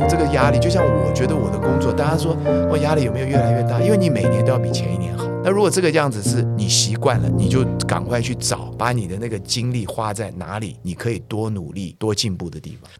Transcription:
<<
  \new Staff \with { instrumentName = "Grand piano" } { \time 4/4 \key bes \major \tempo 4 = 60 << { f''8 d''8 c''4 bes'4 d''8. r16 | f''8 d''8 c''4 bes'4 r4 | r1 | } \\ { bes'2 d'4 a'4 | d''2 d'2 | r1 | } >> }
  \new Staff \with { instrumentName = "Grand piano" } { \clef bass \time 4/4 \key bes \major ees,8 bes,8 ees8 g8 f,8 d8 f,8 c8 | bes,8 f8 bes,8 f4. bes,4 | <bes,, f, f bes d' bes'>1 | }
>>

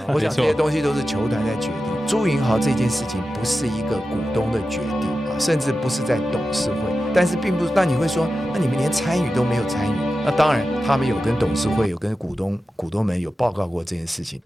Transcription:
<<
  \new Staff \with { instrumentName = "Violin section" } { \time 4/4 \key g \major \tempo 4 = 61 b'1 | c''1 | b'1 | }
  \new Staff \with { instrumentName = "Viola section" } { \time 4/4 \key g \major d'1 | d'1 | d'1 | }
  \new Staff \with { instrumentName = "Violin section" } { \time 4/4 \key g \major g16 b16 d'16 g'16 d'16 b16 g16 b16 d'16 g'16 d'16 b16 g16 b16 d'16 g'16 | a16 c'16 d'16 fis'16 d'16 c'16 a16 c'16 d'16 fis'16 d'16 c'16 a16 c'16 d'16 fis'16 | g16 b16 d'16 g'16 d'16 b16 g16 b16 d'16 g'16 d'16 b16 g16 b16 d'16 g'16 | }
  \new Staff \with { instrumentName = "Cello section" } { \clef bass \time 4/4 \key g \major d,1 | d,1 | d,1 | }
>>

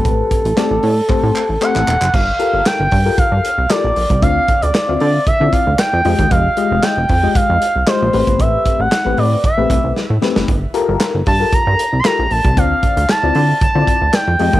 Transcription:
<<
  \new Staff \with { instrumentName = "Analog synth lead" } { \time 4/4 \key g \dorian \tempo 4 = 115 a'2. fis''4 | f''4 g''4 f''4 d''4 | f''8. d''8. d''8 e''8 f''8 g''4 | f''4 g''4 f''4 c''4 |
e''8. fis''8. d''8 e''4 r4 | r4. a''8 bes''8.~ bes''32 c'''32 bes''8 a''8 | f''4 a''4 a''4 g''8.~ g''32 r32 | }
  \new Staff \with { instrumentName = "FM electric piano" } { \time 4/4 \key g \dorian <a c' g' b'>8. r16 <a c' g' d''>8 r8 <a c' g' c''>8 r8 <a c' g' a'>8 r8 | r8 <f' g' a' bes'>8. r8 <f' g' a' bes'>8. r8 <f' g' a' bes'>8 r8 | <c' d' f' d''>8. r8 <c' f' e'' f''>8 r8 <c' e' f' d''>8. r8 <aes f' g' ees''>8~ | <aes f' g' ees''>16 r16 <aes f' g' ees''>8. r8 <aes f' g' ees''>8. r8 <aes f' g' ees''>8 <a c' g' b'>8~ |
<a c' g' b'>4 r16 <a c' g' b'>8 r8 <a c' g' b'>8. r8 <a c' g' b'>8 | r8 <f' g' a' bes'>8. r8 <f' g' a' bes'>8. r8 <f' g' a' bes'>8 r8 | <c' d' f' d''>8. r8 <c' e' f' d''>8 r8 <c' e' f' c'' d''>8. r8 <aes f' g' ees''>8 | }
  \new Staff \with { instrumentName = "Analog synth bass" } { \clef bass \time 4/4 \key g \dorian a,,8 r16 a,,16 r16 a,,16 a,8 a,16 a,16 r16 a,,16 r16 a,,16 e,,16 fis,,16 | g,,8 r16 g,,16 r16 g,,16 g,8 g,16 g,16 r16 c,16 r16 bes,,16 bes,,16 c,16 | d,8 r16 d,16 r16 d,16 d8 d16 d16 r16 d,16 r16 f,16 f,16 ees,16 | f,,8 r16 f,,16 r16 f,,16 f,8 f,16 f,16 r16 c,16 r16 bes,,16 a,,16 g,,16 |
a,,8 r16 a,,16 r16 a,,16 a,8 r16 bes,,16 c,16 c,16 r16 a,16 r16 fis,,16 | g,,8 r16 g,,16 r16 g,,16 g,8 g,16 g,16 r16 c,16 r16 bes,,16 bes,,16 c,16 | d,8 r16 d,16 r16 d,16 d8 d16 d16 r16 d,16 r16 f,16 f,16 ees,16 | }
  \new DrumStaff \with { instrumentName = "Drums" } \drummode { \time 4/4 <hh bd>8 <hh bd>16 hh16 <hc hh sn>8 hho8 <hc bd>8 hc8 hc16 hc16 hc16 hc16 | <cymc bd>8 hh8 <hc hh sn>8 <hho bd>8 <hh bd>8 hh8 <hc hh sn>8 hho16 <hh bd>16 | <hh bd>8 <hh bd>16 hh16 <hc hh sn>8 hho8 <hh bd>8 <hh bd>8 <hc hh sn>8 hho16 <hh bd>16 | <hh bd>8 hh8 <hc hh sn>8 <hho bd>8 <hh bd>8 hh8 <hc hh sn>8 hho16 <hh bd>16 |
<hh bd>8 <hh bd>8 <hc hh sn>8 hho8 <hh bd>8 <hh bd>8 sn8 sn16 sn16 | <hh bd>8 hh8 <hc hh sn>8 <hho bd>8 <hh bd>8 hh8 <hc hh sn>8 hho16 <hh bd>16 | <hh bd>8 <hh bd>16 hh16 <hc hh sn>8 hho8 <hh bd>8 <hh bd>8 <hc hh sn>8 hho16 <hh bd>16 | }
>>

